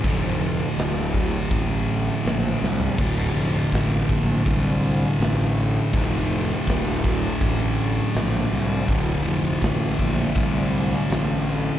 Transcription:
<<
  \new Staff \with { instrumentName = "Distorted electric guitar" } { \clef bass \time 4/4 \key d \minor \tempo 4 = 81 <d, a, d>1 | <d, a, d>1 | <d, a, d>1 | <d, a, d>1 | }
  \new Staff \with { instrumentName = "Fingered electric bass" } { \clef bass \time 4/4 \key d \minor f,,4 d,,4 a,,4 bes,,8 c,8 | d,,8 f,,8 a,,8 bes,,8 c,4 a,,4 | f,,4 d,,4 a,,4 bes,,8 c,8 | d,,8 f,,8 a,,8 bes,,8 c,4 a,,4 | }
  \new DrumStaff \with { instrumentName = "Drums" } \drummode { \time 4/4 <hh bd>16 hh16 hh16 hh16 <hh sn>8 <hh bd>16 hh16 <hh bd>8 hh16 hh16 <hh sn>8 sn16 tomfh16 | <cymc bd>8 hh8 <hh bd sn>16 hh16 <hh bd>8 <hh bd>16 hh16 hh8 <hh sn>16 hh16 hh8 | <hh bd>16 <hh sn>16 hh16 hh16 <hh bd sn>16 sn16 <hh bd>16 hh16 <hh bd>8 hh16 hh16 <hh sn>16 sn16 hh16 hh16 | <hh bd>8 hh8 <hh bd sn>16 hh16 <hh bd>8 <hh bd>16 hh16 hh8 <hh sn>16 <hh sn>16 hh8 | }
>>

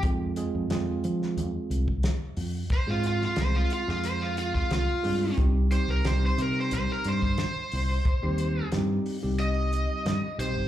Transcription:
<<
  \new Staff \with { instrumentName = "Electric slide guitar" } { \time 4/4 \key c \minor \tempo 4 = 90 r1 | c''16 f'16 f'16 f'16 c''16 f'16 f'16 f'16 c''16 f'16 f'16 f'16 f'4 | r8 c''16 bes'16 c''16 c''16 bes'16 c''16 c''16 bes'16 c''8 c''4~ | c''4 r4 ees''4. c''8 | }
  \new Staff \with { instrumentName = "Tine electric piano" } { \time 4/4 \key c \minor <aes c' f' aes'>8 <aes c' f' aes'>8 <aes c' f' aes'>4.~ <aes c' f' aes'>16 r4 r16 | r16 <aes c' f' aes'>8. <aes c' f' aes'>8. <aes c' f' aes'>4. r16 <aes c' f' aes'>8 | <g c' ees' g'>8 <g c' ees' g'>8 <g c' ees' g'>4.~ <g c' ees' g'>16 r4 r16 | r16 <g c' ees' g'>8. <g c' ees' g'>8. <g c' ees' g'>4. r16 <g c' ees' g'>8 | }
  \new Staff \with { instrumentName = "Fingered electric bass" } { \clef bass \time 4/4 \key c \minor f,8. f,16 f,8 f8 f,16 r16 c,8. r16 f,8 | r16 aes,8. c,8 r16 f,4~ f,16 c,16 r16 g,8 | c,8. c,16 c,8 c8 c,16 r16 g,8. r16 c,8 | r16 ees,8. g,8 r16 c,4~ c,16 g,16 r16 b,,16 g,,16 | }
  \new DrumStaff \with { instrumentName = "Drums" } \drummode { \time 4/4 <hh bd>8 hh8 <hh sn>8 hh16 sn16 hh8 hh16 bd16 <hh sn>8 hho8 | <hh bd>8 hh16 sn16 <hh sn>8 hh16 sn16 hh8 hh16 bd16 <hh sn>8 hho8 | <hh bd>8 hh8 <hh sn>8 hh8 hh8 hh16 bd16 <hh sn>8 hho8 | <hh bd>8 hh8 <hh sn>8 hho8 hh8 hh8 <hh sn>8 hh8 | }
>>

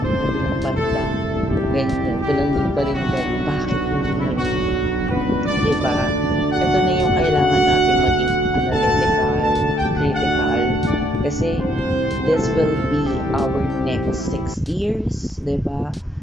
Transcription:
<<
  \new Staff \with { instrumentName = "Trumpet section" } { \time 4/4 \key d \major \tempo 4 = 83 c''4 a'4 g'4 g'8 g'16 e'16 | fis'4 fis'8 fis'16 e'16 fis'4 b'8 d''8 | d''4 fis''4 fis''2 | a''4 a''8 g''16 fis''16 fis''4 d''8 r8 |
c''4 a'4 g'4. e'8 | }
  \new Staff \with { instrumentName = "French horn section" } { \time 4/4 \key d \major << { e'2 e'4 e'4 | d'4 d'4 d'4 d'4 | d'4 d'4 d'2 | d'4 d'4 d'4 d'4 |
e'2 e'2 | } \\ { g2 g4 g4 | b4 b4 b4 b4 | a4 a4 a2 | a4 a4 a4 a8 a8 |
c'2 c'2 | } >> }
  \new Staff \with { instrumentName = "Trombone section" } { \time 4/4 \key d \major c'4 a4 g4 g8 g16 e16 | fis4 fis8 fis16 e16 fis4 b8 d'8 | d'4 fis'4 fis'2 | a'4 a'8 g'16 fis'16 fis'4 d'8 r8 |
c'4 a4 g4. e8 | }
  \new Staff \with { instrumentName = "Tuba" } { \clef bass \time 4/4 \key d \major c,2.~ c,8 r8 | b,,2. cis,4 | d,1 | d,2.~ d,8 r8 |
c,2. b,,4 | }
>>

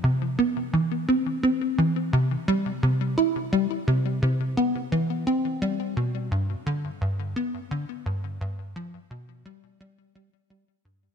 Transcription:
\new Staff \with { instrumentName = "Analog synth bass" } { \clef bass \time 4/4 \key c \major \tempo 4 = 86 c8 b8 e8 c'8 c'8 e8 c8 g8 | c8 e'8 g8 c8 c8 b8 e8 c'8 | g8 b,8 g,8 d8 g,8 b8 d8 g,8 | g,8 f8 b,8 g8 g8 g8 g8 g,8 | }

